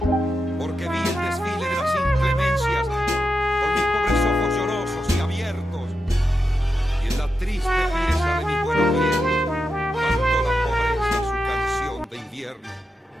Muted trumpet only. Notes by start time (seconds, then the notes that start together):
0.86 E4
1.14 F4
1.39 G#4
1.61 C5
1.81 D#5
1.97 C#5
2.13 C5
2.38 C#5
2.60 A#4
2.87 G#4
7.64 F#4
7.90 E4
8.19 F4
8.43 G#4
8.67 A#4
8.94 B4
9.22 C5
9.48 D#4
9.71 G4
9.95 A#4
10.19 C5
10.46 B4
10.68 A#4
10.97 G#4
11.23 G4
11.97 D#4